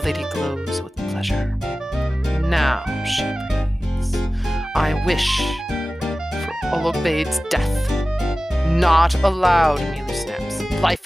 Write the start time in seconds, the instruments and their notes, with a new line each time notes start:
0.02 upright bass F2, steel-string acoustic guitar F3 C4 D#4 A4, clarinet D#5
0.23 clarinet D5
0.34 steel-string acoustic guitar F3 C4 D#4 A4, clarinet C5
0.56 clarinet A#4
0.66 steel-string acoustic guitar F3 C4 D#4 A4, clarinet A4
0.96 upright bass G2, steel-string acoustic guitar C3 F3 C4 D4 G4
1.28 upright bass G#1, steel-string acoustic guitar C3 F3 C4 D4 G4
1.60 upright bass A#1, steel-string acoustic guitar C3 F3 C4 D4 G4, clarinet F5
1.80 clarinet D5
1.92 upright bass C2, steel-string acoustic guitar C3 G3 A#3 D#4 G4, clarinet D#5
2.10 clarinet G4
2.23 steel-string acoustic guitar C3 G3 A#3 D#4 G4, clarinet A#4
2.43 clarinet D5
2.55 steel-string acoustic guitar C3 G3 A#3 D#4 G4, clarinet D#5
2.75 clarinet F5
2.86 upright bass G#1, steel-string acoustic guitar D#3 G3 C4 D#4 G#4, clarinet G5
3.18 upright bass G#1, steel-string acoustic guitar D#3 G3 C4 D#4 G#4
3.36 clarinet F5
3.50 upright bass G1, steel-string acoustic guitar D#3 G3 C4 D#4 G#4, clarinet D#5
3.80 upright bass F1, steel-string acoustic guitar F3 C4 F4 G#4
4.13 steel-string acoustic guitar F3 C4 F4 G#4
4.44 steel-string acoustic guitar F3 C4 F4 G#4, clarinet G#5
4.64 clarinet G5
4.75 upright bass G1, steel-string acoustic guitar D3 F3 B3 D4 G4, clarinet F5
4.95 clarinet G#5
5.07 steel-string acoustic guitar D3 F3 B3 D4 G4, clarinet A#5
5.27 clarinet C6
5.37 steel-string acoustic guitar D3 F3 B3 D4 G4, clarinet B5
5.58 clarinet G#5
5.68 upright bass D#2, steel-string acoustic guitar D#3 G3 A#3 D4 G4, clarinet G5
5.88 clarinet A#4
6.00 steel-string acoustic guitar D#3 G3 A#3 D4 G4, clarinet D5
6.19 clarinet F5
6.31 steel-string acoustic guitar D#3 G3 A#3 D4 G4, clarinet G5
6.50 clarinet A#5
6.62 upright bass D2, steel-string acoustic guitar D3 A3 C4 F#4 A4, clarinet F#5
6.81 clarinet E5
6.93 steel-string acoustic guitar D3 A3 C4 F#4 A4, clarinet D5
7.12 clarinet C#5
7.24 steel-string acoustic guitar D3 A3 C4 F#4 A4, clarinet C5
7.44 clarinet A4
7.55 upright bass G1, steel-string acoustic guitar D3 F3 B3 D4 G4, clarinet B4
7.75 clarinet C5
7.88 steel-string acoustic guitar D3 F3 B3 D4 G4, clarinet D5
8.05 clarinet D#5
8.19 steel-string acoustic guitar D3 F3 B3 D4 G4, clarinet F5
8.36 clarinet E5
8.50 upright bass C2, steel-string acoustic guitar C3 G3 C4 D#4 G4, clarinet D#5
8.82 steel-string acoustic guitar C3 G3 C4 D#4 G4
9.13 steel-string acoustic guitar C3 G3 C4 D#4 G4
9.44 upright bass G1, steel-string acoustic guitar C3 F3 C4 D4 G4 A#4
9.64 steel-string acoustic guitar G#4
9.76 steel-string acoustic guitar C3 F3 C4 D4 G4
9.96 steel-string acoustic guitar G#4
10.07 steel-string acoustic guitar C3 F3 C4 D4 G4 A#4
10.27 steel-string acoustic guitar C5
10.38 upright bass G#1, steel-string acoustic guitar D#3 G3 C4 D#4 G#4
10.60 steel-string acoustic guitar G#4
10.70 upright bass G#1, steel-string acoustic guitar D#3 G3 C4 D#4 G#4
10.90 steel-string acoustic guitar A#4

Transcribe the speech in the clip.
lady glows with pleasure. Now, she breathes, I wish for Ologbade's death. Not allowed, Melu snaps. Life